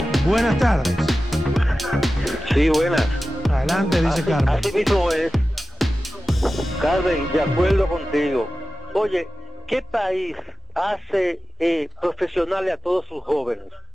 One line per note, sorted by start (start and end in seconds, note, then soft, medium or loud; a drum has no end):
0.00 0.60 D#4 medium
0.00 0.14 G#4 medium
0.00 0.61 A#4 medium
0.00 1.31 G#5 medium
0.00 downlifter medium
0.05 0.13 A#3 medium
0.05 0.14 C#4 medium
0.14 0.36 D#3 medium
0.14 0.37 A#3 medium
0.14 0.38 C#4 loud
0.14 0.39 G#4 loud
0.14 kick loud
0.14 snare loud
0.37 0.48 C#2 soft
0.37 0.51 D#3 medium
0.37 0.51 A#3 medium
0.37 0.51 C#4 medium
0.37 0.49 G#4 medium
0.37 open hi-hat medium
0.50 0.59 C#2 medium
0.50 0.63 A#3 medium
0.50 0.62 C#4 medium
0.50 0.61 G#4 medium
0.61 2.48 F4 medium
0.61 1.32 D#5 medium
0.61 kick loud
0.85 0.95 F2 medium
0.85 open hi-hat loud
0.98 1.06 D#2 loud
1.08 kick loud
1.08 snare loud
1.32 1.42 D#2 medium
1.32 2.49 C#5 medium
1.32 2.49 G5 medium
1.32 open hi-hat medium
1.46 1.53 C#2 medium
1.56 kick loud
1.69 1.77 D#1 loud
1.80 open hi-hat loud
1.93 2.01 C#2 loud
2.03 kick loud
2.03 snare loud
2.16 2.24 C#2 medium
2.27 open hi-hat medium
2.50 3.44 C#3 medium
2.50 3.44 D#4 medium
2.50 3.44 C5 medium
2.50 3.44 F5 medium
2.50 kick loud
2.74 open hi-hat loud
2.98 kick loud
2.98 snare loud
3.22 open hi-hat medium
3.45 4.39 F#3 medium
3.45 4.39 D#4 medium
3.45 4.39 A#4 medium
3.45 4.39 G#5 medium
3.45 kick loud
3.69 open hi-hat loud
3.92 kick loud
3.92 snare loud
4.16 open hi-hat medium
4.40 kick loud
4.63 open hi-hat loud
4.87 kick loud
4.87 snare loud
5.11 open hi-hat medium
5.34 kick loud
5.58 open hi-hat loud
5.81 kick loud
5.81 snare loud
6.05 open hi-hat medium
6.29 9.59 D#4 medium
6.29 9.59 C5 medium
6.29 9.59 C#5 medium
6.29 9.59 F5 medium
6.29 kick loud
6.29 crash medium
6.29 impact medium
7.47 mid tom medium
7.60 floor tom medium
7.70 kick medium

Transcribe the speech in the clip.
Buenas tardes. Sí, buenas. Adelante, dice Carmen. Así mismo es. Carmen, de acuerdo contigo. Oye, ¿qué país hace eh, profesionales a todos sus jóvenes?